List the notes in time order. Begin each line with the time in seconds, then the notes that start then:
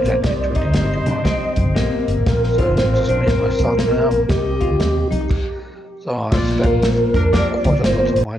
Already playing: A#3 C4 A#4 C5 F5
0.04 A#1, closed hi-hat
0.23 C2 C3 G3 C4 D#4 G4 C5 D5 D#5, kick, snare, closed hi-hat, muted conga
0.55 D#4 D#5, kick, closed hi-hat, muted conga
0.64 D2
0.74 G1 C4 G4 D#5, snare, closed hi-hat, high conga
1.06 C3 D4, closed hi-hat, low conga
1.24 C3 C4 G4 D#5, kick, snare, closed hi-hat, muted conga
1.56 G1, kick, closed hi-hat, muted conga, low conga
1.75 A#1 A#3 C4 G4 D#5, snare, closed hi-hat, high conga
1.93 high conga
2.08 G1, closed hi-hat
2.17 A1
2.26 A#1 A#2 F3 C4 A#4 F5, kick, snare, closed hi-hat, muted conga
2.43 snare
2.58 F4 C5, kick, closed hi-hat
2.68 G1
2.76 A1 C4 A#4 F5, snare, closed hi-hat, high conga
3.08 A#1 D4, closed hi-hat, low conga
3.27 A#1 C4 A#4 C5, kick, snare, closed hi-hat, muted conga
3.59 C2, kick, closed hi-hat, muted conga, low conga
3.77 A#1 A#3 C4 A#4 F5, snare, closed hi-hat, high conga
3.94 high conga
4.11 A#1, closed hi-hat
4.29 C2 C3 C4 G4 D#5, kick, snare, closed hi-hat, muted conga
4.61 F4, kick, closed hi-hat, muted conga
4.70 D2
4.79 D#2 C4 G4 D#5, snare, closed hi-hat, high conga
5.11 C2 D#4, closed hi-hat, low conga
5.31 kick, crash
6.32 A#1 A#2 A#3 F4 D5, kick, snare, crash, muted conga
6.49 snare
6.63 F4 A#4, kick, closed hi-hat, muted conga
6.73 A#1
6.82 A#3 F4 A#4, snare, closed hi-hat, high conga
6.89 C5
7.14 F2 F3 D4 A#4, kick, closed hi-hat, low conga
7.32 F3 A#3 C4 D4 F4 G4 A#4 D5, kick, snare, closed hi-hat, muted conga
7.64 D2, kick, closed hi-hat, muted conga, low conga
7.75 C2
7.83 G1 A#3 F4 C5 D5, snare, closed hi-hat, high conga
8.00 high conga
8.15 A1, closed hi-hat